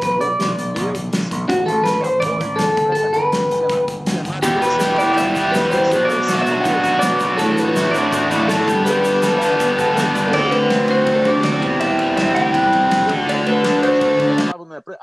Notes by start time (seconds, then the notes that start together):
0.01 B1 B4, kick, closed hi-hat
0.21 B1 D5, closed hi-hat
0.40 B1, snare, closed hi-hat
0.59 B1, closed hi-hat
0.76 B1, kick, closed hi-hat
0.94 B1, kick, closed hi-hat
1.13 B1, snare, closed hi-hat
1.31 B1, kick, closed hi-hat
1.49 A1 F#4, kick, closed hi-hat
1.66 A1 A4, closed hi-hat
1.84 A1 B4, snare, closed hi-hat
2.01 A1 C5, closed hi-hat
2.20 A1 D5, kick, closed hi-hat
2.40 A1, kick, closed hi-hat
2.56 F#1 A4, snare, closed hi-hat
2.77 G1, kick, closed hi-hat
2.92 G1 A4, closed hi-hat
3.13 G1 B4, closed hi-hat
3.32 G1, snare, closed hi-hat
3.51 G1, closed hi-hat
3.69 G1, kick, closed hi-hat
3.88 G1, kick, closed hi-hat
4.06 G1, snare, closed hi-hat
4.25 G1, kick, closed hi-hat
4.43 E1 E2 B2 E3 G3 B3 G4, kick, closed hi-hat, shaker
4.61 E1 E3 G3 B3 G4 B4, closed hi-hat, shaker
4.79 E1 E3 G3 B3 G4, snare, closed hi-hat, shaker
4.98 E1 E3 G3 B3 E4 G4 D5, closed hi-hat, shaker
5.17 E1 G3 E5, kick, closed hi-hat, shaker
5.35 E1 E3 G3 B3 G4, kick, closed hi-hat, shaker
5.52 E1 E2 B2 E3 G3 B4, snare, closed hi-hat, shaker
5.56 B3 G4
5.70 C5, kick, closed hi-hat, shaker
5.74 E3
5.91 B1 B2 F#3 B3 D4 F#4, kick, closed hi-hat, shaker
6.05 D5
6.09 B1 B3 D4 F#4, closed hi-hat, shaker
6.27 B1 F#3 B3 D4 F#4, snare, closed hi-hat, shaker
6.41 F#4 E5
6.46 B1 B3 D4, closed hi-hat, shaker
6.60 F#5
6.65 B1 B3, kick, closed hi-hat, shaker
6.82 B1 B3 D4 F#4, kick, closed hi-hat, shaker
6.99 B1 B2 F#3 B3 D4 F#4 D5, snare, closed hi-hat, shaker
7.03 B3
7.20 B1 F#3, kick, closed hi-hat, shaker
7.37 A1 A2 F#3 A3 D4 F#4 A4, kick, closed hi-hat, shaker
7.52 A4 B4
7.57 A1 A3 D4 F#4, closed hi-hat, shaker
7.75 A1 F#3 A3 D4 E4 F#4, snare, closed hi-hat, shaker
7.91 A1 D4 F#4 D5, closed hi-hat
7.95 A3, shaker
8.13 A1 A3, kick, closed hi-hat, shaker
8.31 A1 A3 D4 E4 F#4, kick, closed hi-hat, shaker
8.48 A1 A2 F#3 A3 D4 F#4 A4, snare, closed hi-hat, shaker
8.67 G1 G2 D3 G3 B3 D4 G4, kick, closed hi-hat, shaker
8.85 G1 G2 D3 G3 B3 D4 G4 B4, closed hi-hat, shaker
9.04 G1 G3 B3 D4 G4, closed hi-hat, shaker
9.22 G1 G3 B3 D4 G4 A4, snare, closed hi-hat, shaker
9.42 G1 G3 B3 D4 G4, closed hi-hat, shaker
9.60 G1 B3, kick, closed hi-hat, shaker
9.78 G1 G3 B3 D4 G4 A4, kick, closed hi-hat, shaker
9.95 G1 G2 D3 G3 B3 D4 G4, snare, closed hi-hat, shaker
10.15 G1 G3, kick, closed hi-hat, shaker
10.30 D2 D3 A3 C4 F#4 D5, kick, crash
10.34 D3
10.51 D2 D3 B4, ride
10.70 D2 C4, snare, ride
10.88 F#4 C5, ride
11.07 D2 A4, kick, ride
11.25 D3 C4 D5, kick, ride
11.43 D2 A4 D5, snare, ride
11.60 E1 E2 E3 G3 C4 G4, kick, ride
11.79 E1 E2 E5, ride
11.99 E1 G3, ride
12.17 E1 C4 E5, snare, ride
12.35 D2 G4 G5, ride
12.54 E1 B4, kick, ride
12.72 E1 C4, kick, ride
12.90 E1 B4, snare, ride
13.08 D2 D3 A3 D4 F#4, kick, ride
13.27 D2 D3 D5, ride
13.45 D2 D3 B4, ride
13.64 D2 D4, snare, ride
13.82 F#4 C5, ride
14.01 D2 A4, kick, ride
14.20 D3 D4, kick, ride
14.29 D5
14.37 D2 A4, snare, ride